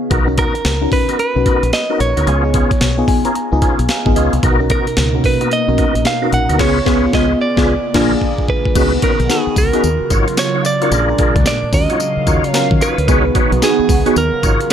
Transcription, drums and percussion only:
0.11 kick, closed hi-hat
0.38 kick, closed hi-hat
0.55 closed hi-hat
0.65 snare, closed hi-hat
0.92 kick, open hi-hat
1.09 closed hi-hat
1.19 closed hi-hat
1.46 kick, closed hi-hat
1.63 closed hi-hat
1.73 snare, closed hi-hat
2.00 closed hi-hat
2.17 closed hi-hat
2.27 closed hi-hat
2.54 kick, closed hi-hat
2.71 kick, closed hi-hat
2.81 snare, closed hi-hat
3.08 kick, open hi-hat
3.25 closed hi-hat
3.35 closed hi-hat
3.62 kick, closed hi-hat
3.79 closed hi-hat
3.89 snare, closed hi-hat
4.06 kick
4.16 closed hi-hat
4.33 closed hi-hat
4.43 kick, closed hi-hat
4.70 kick, closed hi-hat
4.87 closed hi-hat
4.97 snare, closed hi-hat
5.24 kick, open hi-hat
5.41 closed hi-hat
5.51 closed hi-hat
5.78 kick, closed hi-hat
5.95 closed hi-hat
6.05 snare, closed hi-hat
6.33 closed hi-hat
6.49 closed hi-hat
6.59 kick, snare, crash
6.86 kick, snare
7.13 kick, snare
7.57 kick, snare
7.94 kick, snare, crash
8.21 kick
8.38 kick
8.48 kick
8.65 kick
8.75 kick, closed hi-hat, crash, tambourine
9.02 kick, closed hi-hat
9.20 closed hi-hat
9.30 snare, closed hi-hat, tambourine
9.56 kick, open hi-hat, tambourine
9.73 closed hi-hat
9.84 closed hi-hat, tambourine
10.10 kick, closed hi-hat, tambourine
10.28 closed hi-hat
10.37 snare, closed hi-hat, tambourine
10.65 closed hi-hat, tambourine
10.82 closed hi-hat
10.92 closed hi-hat, tambourine
11.18 kick, closed hi-hat
11.36 kick, closed hi-hat
11.46 snare, closed hi-hat, tambourine
11.73 kick, open hi-hat, tambourine
11.90 closed hi-hat
12.00 closed hi-hat, tambourine
12.27 kick, closed hi-hat, tambourine
12.44 closed hi-hat
12.54 snare, closed hi-hat, tambourine
12.71 kick
12.81 closed hi-hat, tambourine
12.98 closed hi-hat
13.08 kick, closed hi-hat, tambourine
13.35 kick, closed hi-hat
13.52 closed hi-hat
13.62 snare, closed hi-hat, tambourine
13.89 kick, open hi-hat, tambourine
14.06 closed hi-hat
14.16 closed hi-hat, tambourine
14.43 kick, closed hi-hat, tambourine
14.61 closed hi-hat

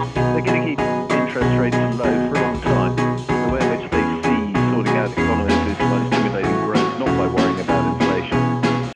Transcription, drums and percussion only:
0.03 open hi-hat
0.15 kick, open hi-hat
0.47 closed hi-hat
0.78 kick, open hi-hat
1.10 cross-stick, closed hi-hat
1.29 open hi-hat
1.41 kick, open hi-hat
1.72 closed hi-hat
1.92 open hi-hat
2.03 kick, open hi-hat
2.35 cross-stick, closed hi-hat
2.54 kick, open hi-hat
2.66 kick, open hi-hat
2.98 closed hi-hat
3.17 open hi-hat
3.29 kick, open hi-hat
3.49 kick
3.61 cross-stick, closed hi-hat
3.92 kick, open hi-hat
4.23 closed hi-hat
4.55 kick, open hi-hat
4.86 cross-stick, closed hi-hat
5.06 open hi-hat
5.17 kick, open hi-hat
5.49 snare, closed hi-hat
5.68 open hi-hat
5.80 kick, open hi-hat
6.12 snare, closed hi-hat
6.44 kick, open hi-hat
6.75 snare, closed hi-hat
7.06 kick, open hi-hat
7.38 snare, closed hi-hat
7.57 open hi-hat
7.69 kick, open hi-hat
8.00 snare, closed hi-hat
8.32 kick, open hi-hat
8.63 snare, closed hi-hat
8.83 open hi-hat

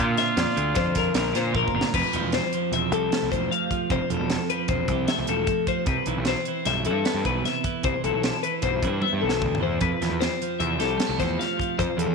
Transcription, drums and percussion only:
0.17 snare, closed hi-hat
0.37 snare, closed hi-hat
0.57 closed hi-hat
0.75 kick, snare, closed hi-hat
0.95 kick, snare, closed hi-hat
1.14 snare, closed hi-hat
1.35 snare, closed hi-hat
1.55 kick
1.68 kick
1.81 snare
1.94 kick, crash
2.13 closed hi-hat
2.32 snare, closed hi-hat
2.53 closed hi-hat
2.73 closed hi-hat
2.92 closed hi-hat
3.12 snare, closed hi-hat
3.32 kick, closed hi-hat
3.52 closed hi-hat
3.71 kick, closed hi-hat
3.90 kick, closed hi-hat
4.10 closed hi-hat
4.30 snare, closed hi-hat
4.50 closed hi-hat
4.68 kick, closed hi-hat
4.88 kick, closed hi-hat
5.08 snare, closed hi-hat
5.27 closed hi-hat
5.47 kick, closed hi-hat
5.67 kick, closed hi-hat
5.86 kick, closed hi-hat
6.06 closed hi-hat
6.25 snare, closed hi-hat
6.45 closed hi-hat
6.65 snare, closed hi-hat
6.85 closed hi-hat
7.05 snare, closed hi-hat
7.25 kick, closed hi-hat
7.45 snare, closed hi-hat
7.64 kick, closed hi-hat
7.83 kick, closed hi-hat
8.04 closed hi-hat
8.23 snare, closed hi-hat
8.43 closed hi-hat
8.62 kick, closed hi-hat
8.83 kick, closed hi-hat
9.02 high tom
9.29 snare
9.42 kick, mid tom
9.55 floor tom
9.81 kick, closed hi-hat
10.02 snare, closed hi-hat
10.21 snare, closed hi-hat
10.42 closed hi-hat
10.60 closed hi-hat
10.80 snare, closed hi-hat
11.00 snare, closed hi-hat
11.20 kick, snare, closed hi-hat
11.41 snare, closed hi-hat
11.60 kick, closed hi-hat
11.79 kick, closed hi-hat
11.99 closed hi-hat

